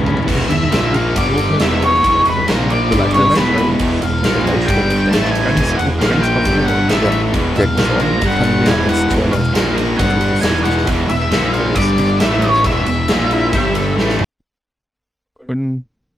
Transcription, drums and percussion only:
0.06 floor tom medium
0.17 floor tom medium
0.28 kick medium
0.28 crash loud
0.50 ride medium
0.72 snare medium
0.72 ride medium
0.94 ride medium
1.16 kick loud
1.16 ride medium
1.38 ride medium
1.60 snare loud
1.60 ride medium
1.82 ride medium
1.94 snare soft
2.04 kick medium
2.04 ride medium
2.25 ride medium
2.48 snare medium
2.48 ride medium
2.70 ride medium
2.92 kick loud
2.92 ride medium
3.14 ride medium
3.35 snare loud
3.35 ride medium
3.58 ride medium
3.79 kick medium
3.79 ride medium
4.02 ride medium
4.24 snare loud
4.24 ride medium
4.47 ride medium
4.68 kick loud
4.68 ride medium
4.90 ride medium
5.13 snare loud
5.13 ride loud
5.35 ride medium
5.47 snare soft
5.57 kick medium
5.57 ride medium
5.79 ride medium
6.01 snare loud
6.01 ride medium
6.24 ride medium
6.45 kick loud
6.45 ride medium
6.68 ride medium
6.89 snare loud
6.89 ride medium
7.12 ride medium
7.34 kick medium
7.34 ride medium
7.56 ride medium
7.77 snare medium
7.77 ride medium
8.00 ride medium
8.21 kick loud
8.21 ride medium
8.43 ride medium
8.66 snare loud
8.66 ride medium
8.89 ride medium
9.11 kick medium
9.11 ride medium
9.33 ride medium
9.55 snare loud
9.55 ride medium
9.78 ride medium
9.99 kick loud
9.99 ride medium
10.21 ride medium
10.43 snare loud
10.43 ride loud
10.65 ride medium
10.77 snare soft
10.87 kick medium
10.87 ride medium
11.09 ride medium
11.32 snare medium
11.32 ride medium
11.54 ride medium
11.76 kick loud
11.76 ride medium
11.98 ride medium
12.20 snare loud
12.20 ride medium
12.42 ride medium
12.64 kick loud
12.64 ride medium
12.86 ride medium
13.08 snare loud
13.08 ride medium
13.31 ride medium
13.53 kick loud
13.53 ride medium
13.75 ride medium
13.99 snare medium
14.10 snare medium
14.19 mid tom medium

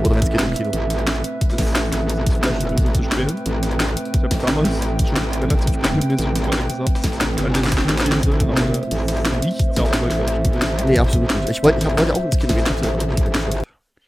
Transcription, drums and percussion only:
0.05 kick loud
0.05 closed hi-hat medium
0.13 closed hi-hat soft
0.22 kick loud
0.22 closed hi-hat medium
0.39 snare loud
0.39 closed hi-hat medium
0.56 closed hi-hat medium
0.65 closed hi-hat soft
0.73 closed hi-hat medium
0.90 snare soft
0.90 closed hi-hat medium
0.99 closed hi-hat soft
1.07 snare loud
1.07 closed hi-hat medium
1.16 closed hi-hat soft
1.24 closed hi-hat medium
1.41 kick loud
1.41 closed hi-hat medium
1.50 snare soft
1.58 kick medium
1.58 snare medium
1.58 closed hi-hat medium
1.58 open hi-hat medium
1.67 snare soft
1.75 snare loud
1.75 closed hi-hat medium
1.92 snare soft
1.92 closed hi-hat medium
2.09 closed hi-hat medium
2.26 kick loud
2.26 closed hi-hat medium
2.35 closed hi-hat soft
2.43 snare loud
2.43 closed hi-hat medium
2.61 closed hi-hat medium
2.69 closed hi-hat soft
2.78 kick loud
2.78 closed hi-hat medium
2.86 closed hi-hat soft
2.95 kick loud
2.95 closed hi-hat medium
3.12 snare loud
3.12 closed hi-hat medium
3.29 closed hi-hat medium
3.37 closed hi-hat soft
3.46 closed hi-hat medium
3.63 snare soft
3.63 closed hi-hat medium
3.71 closed hi-hat soft
3.80 snare loud
3.80 closed hi-hat medium
3.88 closed hi-hat soft
3.97 closed hi-hat loud
3.97 closed hi-hat medium
4.05 closed hi-hat soft
4.14 kick loud
4.14 closed hi-hat medium
4.31 kick medium
4.31 snare medium
4.31 closed hi-hat medium
4.31 open hi-hat medium
4.39 snare soft
4.48 snare loud
4.48 closed hi-hat medium
4.65 snare soft
4.65 closed hi-hat medium
4.82 closed hi-hat medium
4.99 kick loud
4.99 closed hi-hat medium
5.08 closed hi-hat soft
5.16 snare loud
5.16 closed hi-hat medium
5.33 closed hi-hat medium
5.33 closed hi-hat loud
5.42 closed hi-hat soft
5.50 kick loud
5.50 closed hi-hat medium
5.59 closed hi-hat soft
5.67 kick loud
5.67 closed hi-hat medium
5.67 closed hi-hat loud
5.84 snare loud
5.84 closed hi-hat medium
6.01 closed hi-hat medium
6.01 closed hi-hat loud
6.10 closed hi-hat soft
6.18 closed hi-hat medium
6.36 snare soft
6.36 closed hi-hat loud
6.36 closed hi-hat medium
6.44 closed hi-hat soft
6.52 snare loud
6.52 closed hi-hat medium
6.61 closed hi-hat soft
6.70 closed hi-hat loud
6.70 closed hi-hat medium
6.87 kick loud
6.87 closed hi-hat medium
6.95 snare soft
7.04 kick medium
7.04 snare medium
7.04 closed hi-hat loud
7.04 open hi-hat medium
7.12 snare soft
7.21 snare loud
7.21 closed hi-hat medium
7.38 snare soft
7.38 closed hi-hat loud
7.38 closed hi-hat medium
7.55 snare loud
7.55 snare medium
7.55 closed hi-hat medium
7.63 snare loud
7.63 closed hi-hat medium
7.66 snare medium
7.72 kick loud
7.72 snare loud
7.72 closed hi-hat loud
7.72 closed hi-hat medium
7.78 snare medium
7.78 closed hi-hat soft
7.89 snare medium
7.89 closed hi-hat medium
7.97 snare loud
7.97 closed hi-hat medium
8.00 snare loud
8.06 closed hi-hat loud
8.06 closed hi-hat soft
8.12 snare loud
8.12 closed hi-hat medium
8.23 kick loud
8.23 closed hi-hat medium
8.32 closed hi-hat soft
8.40 kick loud
8.40 closed hi-hat loud
8.40 closed hi-hat medium
8.57 snare loud
8.57 closed hi-hat medium
8.74 closed hi-hat loud
8.74 closed hi-hat medium
8.83 closed hi-hat soft
8.91 closed hi-hat medium
9.08 snare soft
9.08 closed hi-hat loud
9.08 closed hi-hat medium
9.17 closed hi-hat soft
9.25 snare loud
9.25 closed hi-hat medium
9.34 closed hi-hat soft
9.42 closed hi-hat loud
9.42 closed hi-hat medium
9.51 closed hi-hat soft
9.59 kick loud
9.59 closed hi-hat medium
9.76 kick medium
9.76 snare medium
9.76 closed hi-hat medium
9.76 open hi-hat medium
9.85 snare soft
9.93 snare loud
9.93 closed hi-hat medium
10.11 snare soft
10.11 closed hi-hat medium
10.11 open hi-hat medium
10.28 closed hi-hat medium
10.45 kick loud
10.45 closed hi-hat loud
10.45 closed hi-hat medium
10.53 closed hi-hat soft
10.62 snare loud
10.62 closed hi-hat medium
10.79 closed hi-hat loud
10.79 closed hi-hat medium
10.87 closed hi-hat soft
10.96 kick loud
10.96 closed hi-hat medium
11.04 closed hi-hat soft
11.13 kick loud
11.13 closed hi-hat medium
11.30 snare loud
11.30 closed hi-hat medium
11.47 closed hi-hat medium
11.55 closed hi-hat soft
11.64 closed hi-hat medium
11.81 snare soft
11.81 closed hi-hat medium
11.90 closed hi-hat soft
11.98 snare loud
11.98 closed hi-hat medium
12.07 closed hi-hat soft
12.15 closed hi-hat loud
12.15 closed hi-hat medium
12.32 kick loud
12.32 closed hi-hat medium
12.41 snare soft
12.49 kick medium
12.49 snare medium
12.49 closed hi-hat medium
12.49 open hi-hat medium
12.58 snare soft
12.66 snare loud
12.66 closed hi-hat medium
12.83 snare soft
12.83 closed hi-hat medium
12.83 open hi-hat medium
13.00 closed hi-hat medium
13.17 kick loud
13.17 closed hi-hat medium
13.26 closed hi-hat soft
13.34 snare loud
13.34 closed hi-hat medium
13.52 closed hi-hat medium
13.60 closed hi-hat soft

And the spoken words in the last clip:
Oder wenn es geht im Kino. Das ist jetzt vielleicht ein bisschen zu spät. Ich habe damals schon relativ regelmäßig überall gesagt, dass bitte alle ins Kino gehen sollen, aber Mhm. der ist nicht sehr erfolgreich gewesen. Nee, absolut nicht. Ich, wollt, ich hab, wollte auch ins Kino gehen, ich habe es aber dann auch nicht mehr geschafft.